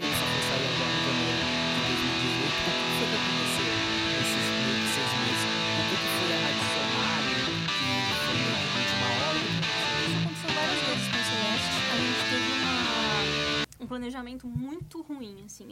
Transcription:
0.00 0.11 A3 medium
0.00 0.12 D4 medium
0.11 0.78 E2 medium
0.11 0.76 B2 loud
0.11 0.75 E3 loud
0.75 1.39 E2 medium
0.75 1.40 B2 medium
0.75 1.43 E3 medium
1.41 1.82 E2 medium
1.41 1.84 B2 medium
1.41 1.86 E3 medium
1.83 2.47 E2 loud
1.83 2.48 B2 loud
1.83 2.48 E3 loud
2.49 3.12 E2 medium
2.49 3.13 B2 medium
2.49 3.16 E3 medium
3.13 3.55 E2 medium
3.13 3.56 B2 medium
3.13 3.57 E3 medium
3.56 4.23 A2 medium
3.56 4.22 E3 loud
3.56 4.20 A3 loud
4.21 4.86 A2 medium
4.21 4.88 E3 medium
4.21 4.89 A3 medium
4.87 5.28 A2 medium
4.87 5.29 E3 medium
4.87 5.30 A3 medium
5.29 5.93 A2 medium
5.29 5.94 E3 loud
5.29 5.93 A3 loud
5.94 6.58 A2 medium
5.94 6.59 E3 medium
5.94 6.58 A3 medium
6.59 7.01 A2 medium
6.59 7.02 E3 medium
6.59 7.02 A3 medium
7.03 7.24 A2 loud
7.03 7.24 E3 medium
7.03 7.24 A3 loud
7.24 7.45 C3 medium
7.24 7.45 G3 medium
7.24 7.46 C4 medium
7.46 7.63 A2 medium
7.46 7.63 E3 medium
7.68 8.10 G3 medium
7.68 8.10 D4 medium
7.68 8.11 G4 medium
8.11 8.32 D3 loud
8.11 8.32 A3 loud
8.11 8.32 D4 loud
8.32 8.53 A2 loud
8.32 8.53 E3 loud
8.32 8.54 A3 loud
8.53 8.74 G2 medium
8.53 8.75 D3 medium
8.53 8.74 G3 medium
8.75 9.18 G3 loud
8.75 9.18 D4 loud
8.75 9.18 G4 loud
9.18 9.39 D#3 medium
9.18 9.39 A#3 medium
9.18 9.40 D#4 loud
9.40 9.57 A2 medium
9.40 9.58 E3 medium
9.62 9.83 A2 loud
9.62 9.83 E3 loud
9.62 9.83 A3 loud
9.83 10.04 D3 medium
9.83 10.05 A3 loud
9.83 10.05 D4 loud
10.05 10.22 A2 medium
10.05 10.23 E3 medium
10.49 10.69 C3 loud
10.49 10.70 G3 loud
10.49 10.70 C4 loud
10.69 10.90 D3 medium
10.69 10.91 A3 medium
10.69 10.91 D4 medium
10.91 11.08 C3 medium
10.91 11.09 G3 medium
11.13 11.55 A3 medium
11.13 11.56 E4 medium
11.13 11.56 A4 medium
11.56 11.76 F3 medium
11.56 11.77 C4 loud
11.56 11.77 F4 loud
11.77 11.98 C3 medium
11.77 11.99 G3 medium
11.77 11.99 C4 loud
11.98 12.20 A2 medium
11.98 12.20 E3 loud
11.98 12.19 A3 loud
12.20 12.63 A3 loud
12.20 12.63 E4 loud
12.20 12.64 A4 loud
12.63 12.84 F3 medium
12.63 12.84 C4 loud
12.63 12.85 F4 loud
12.85 13.64 D3 medium
12.85 13.64 A3 medium
12.85 13.64 D4 medium

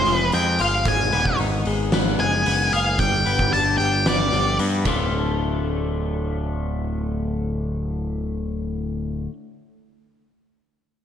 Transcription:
0.00 0.32 G#3 medium
0.00 0.59 C4 medium
0.00 0.17 C5 medium
0.05 0.31 F1 medium
0.05 0.86 F3 medium
0.05 open hi-hat soft
0.17 0.29 B4 medium
0.32 0.58 F2 medium
0.32 0.86 G#3 medium
0.32 0.60 G5 medium
0.32 open hi-hat medium
0.59 0.84 G1 medium
0.59 0.86 F4 medium
0.59 0.87 F5 medium
0.59 open hi-hat soft
0.85 1.10 G#1 medium
0.85 2.19 G#2 medium
0.85 1.36 G#5 medium
0.85 kick loud
0.85 open hi-hat medium
1.12 1.38 D#1 medium
1.12 1.92 B3 medium
1.12 open hi-hat soft
1.26 kick medium
1.38 1.64 G#1 medium
1.38 2.72 D#4 medium
1.38 open hi-hat medium
1.65 1.90 G#1 medium
1.65 2.19 G#3 medium
1.65 open hi-hat soft
1.92 2.17 G#1 medium
1.92 2.45 B3 medium
1.92 snare loud
1.92 open hi-hat medium
2.19 2.44 F#1 medium
2.19 2.99 G#3 medium
2.19 2.74 G#5 medium
2.19 open hi-hat soft
2.46 2.71 F#1 medium
2.46 2.99 B3 medium
2.46 open hi-hat medium
2.72 2.99 F#1 medium
2.72 2.99 G#4 medium
2.72 3.00 F5 medium
2.72 open hi-hat soft
2.99 3.24 G1 medium
2.99 4.32 G2 medium
2.99 3.53 G5 medium
2.99 kick medium
2.99 open hi-hat medium
3.26 3.51 G1 medium
3.26 4.05 B3 medium
3.26 open hi-hat soft
3.39 kick medium
3.53 3.77 G1 medium
3.53 4.86 D4 medium
3.53 3.77 A5 medium
3.53 open hi-hat medium
3.78 4.04 G1 medium
3.78 4.31 G3 medium
3.78 4.06 G5 medium
3.78 open hi-hat soft
4.06 4.31 G1 medium
4.06 4.58 B3 medium
4.06 4.56 D5 medium
4.06 snare medium
4.06 open hi-hat medium
4.32 4.57 G1 medium
4.32 4.85 G3 medium
4.32 open hi-hat soft
4.59 4.84 G2 medium
4.59 4.86 B3 medium
4.59 open hi-hat medium
4.85 9.26 D1 medium
4.85 9.29 D2 medium
4.85 9.30 A2 medium
4.85 9.31 D3 medium
4.85 9.32 A3 medium
4.85 kick medium
4.85 ride medium
4.89 9.33 F4 medium

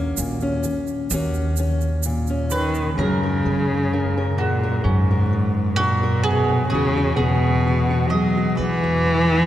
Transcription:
0.00 0.14 D#2 loud
0.00 0.55 D#3 medium
0.00 1.11 A#3 medium
0.00 0.41 C#4 medium
0.00 1.13 F#4 medium
0.17 0.62 D#2 medium
0.17 0.65 A#2 medium
0.17 shaker medium
0.41 1.12 C#4 medium
0.41 shaker soft
0.63 1.49 D#3 medium
0.63 shaker medium
0.87 shaker soft
1.10 2.94 D#2 loud
1.10 1.96 D#2 medium
1.10 1.82 A#3 medium
1.10 1.58 C#4 medium
1.10 2.94 F#4 medium
1.10 shaker medium
1.34 shaker soft
1.56 2.43 D#3 medium
1.56 2.29 C#4 medium
1.56 shaker medium
1.81 shaker soft
2.03 2.52 A#2 medium
2.03 shaker loud
2.27 2.93 C#4 medium
2.27 shaker soft
2.50 2.95 D#3 medium
2.50 2.99 D#3 medium
2.50 2.95 B4 medium
2.50 shaker medium
2.74 shaker soft
2.98 3.42 F#2 loud
2.98 3.83 F#2 medium
2.98 4.34 C#3 medium
2.98 3.45 F#3 medium
2.98 4.40 G#3 medium
2.98 4.35 A#4 medium
2.98 3.22 A#4 medium
3.23 3.93 A#4 medium
3.45 4.81 F#2 medium
3.45 4.30 F#3 medium
3.93 4.39 C#3 medium
3.93 4.16 A#4 medium
4.17 4.62 A#4 medium
4.36 4.84 A#2 medium
4.36 5.23 F#3 medium
4.36 6.74 G#3 medium
4.36 4.84 F#4 medium
4.63 5.09 A#4 medium
4.82 6.68 F#2 medium
4.82 5.77 G#2 medium
4.82 5.76 C#4 medium
4.86 5.70 F#2 medium
5.11 5.79 A#4 medium
5.33 6.16 F#3 medium
5.75 6.24 A#2 medium
5.75 6.63 C#3 medium
5.75 6.24 F#4 medium
5.80 6.02 A#4 medium
6.03 6.67 A#4 medium
6.22 6.49 F#2 medium
6.22 6.68 B2 medium
6.22 6.69 G#4 medium
6.49 6.72 F2 medium
6.69 7.16 E2 medium
6.69 7.17 C#3 loud
6.69 7.14 G#4 medium
6.73 7.57 E2 medium
6.73 7.19 E3 medium
6.73 8.13 G#3 medium
6.73 6.97 F#4 medium
6.97 7.67 F#4 medium
7.16 8.55 E2 medium
7.16 8.11 B2 loud
7.16 8.11 G#4 medium
7.20 8.03 E3 medium
7.66 8.13 B2 medium
7.66 7.90 F#4 medium
7.90 8.37 F#4 medium
8.10 8.97 E3 medium
8.10 8.58 F#3 loud
8.10 9.47 G#3 medium
8.10 8.57 D#5 medium
8.37 8.83 F#4 medium
8.56 9.47 E2 medium
8.56 9.44 E2 medium
8.56 9.47 E3 loud
8.56 9.47 B4 medium
8.84 9.47 F#4 medium
9.06 9.47 E3 medium

